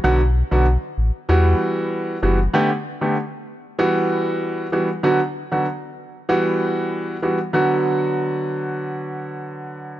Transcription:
<<
  \new Staff \with { instrumentName = "Grand piano" } { \time 4/4 \key b \minor \tempo 4 = 96 <d fis b fis'>16 r8 <d fis b fis'>16 r4 <e g b fis'>4. <e g b fis'>16 r16 | <d a b g'>16 r8 <d a b g'>16 r4 <e g b fis'>4. <e g b fis'>16 r16 | <d fis b fis'>16 r8 <d fis b fis'>16 r4 <e g b fis'>4. <e g b fis'>16 r16 | <d fis b fis'>1 | }
  \new Staff \with { instrumentName = "Sub bass" } { \clef bass \time 4/4 \key b \minor b,,8. b,,8 r16 a,,16 r16 e,8 r4 fis,,8 | r1 | r1 | r1 | }
>>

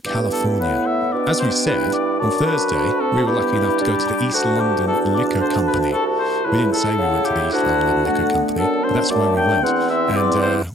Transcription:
<<
  \new Staff \with { instrumentName = "Flute" } { \time 4/4 \key g \major \tempo 4 = 113 g''4 fis''4 g''2 | a''2 b''4 b''8 g''8 | a''4 a''4 a''4 a''4~ | a''8 r8 fis''8 e''8 a''4 fis''4 |
a''8 a''8 a''8 a''8 c'''8 c'''8 c'''8 c'''8 | }
  \new Staff \with { instrumentName = "Oboe" } { \time 4/4 \key g \major g'8 a'8 b'8 e''8 d''8 c''8 b'8 d''8 | d''8 b'4 a'8 g'2 | fis'8 g'8 a'8 d''8 c''8 b'8 a'8 c''8 | b'8 a'4 g'8 fis'4. r8 |
a'8 c''8 d''8 g''8 fis''8 e''8 d''8 c''8 | }
  \new Staff \with { instrumentName = "Clarinet" } { \time 4/4 \key g \major e'2 d'2 | fis'2 e'8 d'4. | fis'4 d'2 fis'4 | e'8 r8 e'2 d'8 b8~ |
b4 a4 c'2 | }
  \new Staff \with { instrumentName = "French horn" } { \time 4/4 \key g \major b2. e'4 | d'4 d'8 c'8 b8 e'8 d'4 | d'4 fis'2. | e'4. r8 d'4 a4 |
d'8 d'8 d'8 d'8 e'8 e'8 e'8 e'8 | }
  \new Staff \with { instrumentName = "Bassoon" } { \clef bass \time 4/4 \key g \major g,4 a,4 b,4 g,4 | fis,4 d,4 g,4 g4 | d,4 e,4 d,4 c,4 | cis,8 r8 cis4 d,4 d4 |
fis,4 fis,4 e,4 e,4 | }
>>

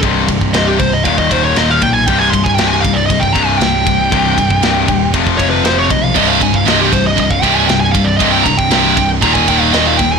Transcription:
<<
  \new Staff \with { instrumentName = "Lead electric guitar" } { \time 4/4 \key c \minor \tempo 4 = 118 r4 ees''16 g'16 c''16 ees''16 f''16 ees''16 c''16 des''16 ees''16 f''16 g''16 aes''16 | g''16 aes''16 c'''16 aes''16 g''16 aes''16 f''16 d''16 ees''16 g''16 bes''16 aes''16 g''4~ | g''2 r8 des''16 b'16 c''16 des''16 ees''16 f''16 | ees''16 f''16 aes''16 f''16 ees''16 g'16 c''16 ees''16 ees''16 f''16 g''16 aes''16 g''16 aes''16 f''16 d''16 |
ees''16 g''16 bes''16 g''4 r16 bes''16 aes''16 g''16 f''16 ees''16 f''16 g''16 aes''16 | }
  \new Staff \with { instrumentName = "Distorted electric guitar" } { \clef bass \time 4/4 \key c \minor <c, g, c>8 <c, g,>8 <c, g, c>8 <c, g,>8 <ees, bes, ees>8 <ees, bes, ees>8 <ees, bes, ees>8 <ees, bes,>8 | <c, g, c>8 <c, g,>8 <c, g, c>8 <c, g,>8 <c, g,>8 <c, g, c>8 <c, g,>8 <c, g,>8 | <c, g, c>8 <c, g,>8 <c, g, c>8 <c, g,>8 <f, c f>8 <f, c f>8 <f, c f>8 <f, c>8 | <c, g, c>8 <c, g,>8 <c, g, c>8 <c, g,>8 <c, g,>8 <c, g, c>8 <c, g,>8 <c, g,>8 |
<c, g, c>8 <c, g,>8 <c, g, c>8 <c, g,>8 <ees, bes, ees>8 <ees, bes, ees>8 <ees, bes, ees>8 <ees, bes,>8 | }
  \new Staff \with { instrumentName = "Distorted electric guitar" } { \clef bass \time 4/4 \key c \minor r1 | r1 | r1 | <c, g, c>8 <c, g,>8 <c, g, c>8 <c, g,>8 <c, g,>8 <c, g, c>8 <c, g,>8 <c, g,>8 |
<c, g, c>8 <c, g,>8 <c, g, c>8 <c, g,>8 <ees, bes, ees>8 <ees, bes, ees>8 <ees, bes, ees>8 <ees, bes,>8 | }
  \new Staff \with { instrumentName = "Distorted electric guitar" } { \clef bass \time 4/4 \key c \minor <c, g, c>2 <ees, bes, ees>4 <ees, bes, ees>4 | <c, g, c>2~ <c, g, c>8 <c, g, c>8 <c, g, c>4 | <c, g, c>2 <f, c f>4 <f, c f>4 | <c, g, c>2~ <c, g, c>8 <c, g, c>8 <c, g, c>4 |
<c, g, c>2 <ees, bes, ees>4 <ees, bes, ees>4 | }
  \new Staff \with { instrumentName = "Picked electric bass" } { \clef bass \time 4/4 \key c \minor c,,8 c,,8 c,,8 c,,8 ees,,8 ees,,8 ees,,8 b,,8 | c,,8 c,,8 c,,8 c,,8 c,,8 c,,8 c,,8 c,,8 | c,,8 c,,8 c,,8 ees,,8 f,,8 f,,8 f,,8 b,,8 | c,,8 c,,8 c,,8 c,,8 c,,8 c,,8 c,,8 c,,8 |
c,,8 c,,8 c,,8 c,,8 ees,,8 ees,,8 ees,,8 ees,,8 | }
  \new DrumStaff \with { instrumentName = "Drums" } \drummode { \time 4/4 <bd cymr>8 <bd cymr>16 bd16 <cymr sn>8 <bd cymr>8 <bd cymr>16 bd16 <bd cymr>8 <cymr sn>8 <bd cymr>8 | <bd cymr>8 <bd cymr>16 bd16 <cymr sn>8 <bd cymr>8 <bd cymr>16 bd16 <bd cymr>8 <cymr sn>8 <bd cymr>8 | <bd cymr>8 <bd cymr>16 bd16 <cymr sn>8 <bd cymr>8 <bd cymr>16 bd16 <bd cymr>8 <cymr sn>8 <bd cymr>8 | <cymc bd>8 <bd cymr>16 bd16 <cymr sn>8 <bd cymr>8 <bd cymr>16 bd16 <bd cymr>8 <cymr sn>8 <bd cymr>8 |
<bd cymr>8 <bd cymr>16 bd16 <cymr sn>8 <bd cymr>8 <bd cymr>16 bd16 <bd cymr>8 <cymr sn>8 <bd cymr>8 | }
>>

